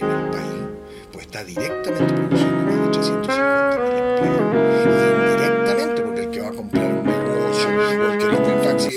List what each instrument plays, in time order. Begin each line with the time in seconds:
Already playing: upright piano D#3 F#3 G#3 C4 D#4, tenor saxophone G#3
1.56 upright piano D#4 C5
1.69 upright piano F#4 D#5
1.88 upright piano D#4 C5
1.99 upright piano C#3 E3 F#3 B3 D#4
2.31 upright piano C#3 E3 F#3 B3 D4
2.41 upright piano D#4
2.66 tenor saxophone G#3
3.28 tenor saxophone C#4
3.77 tenor saxophone B3
4.20 upright piano C#3 E3 F#3 B3 D#4
4.40 tenor saxophone G#3
4.52 upright piano C#3 F#3 G#3 A#3 E4, tenor saxophone A#3
4.84 upright piano C#3 F#3 G#3 A#3 E4
6.73 upright piano C#3 F#3 G#3 A#3 E4
7.04 upright piano C#3 G#3 B3 C#4 D#4, tenor saxophone G#3
8.31 upright piano C#3 G#3 A3 B3 E4, tenor saxophone B3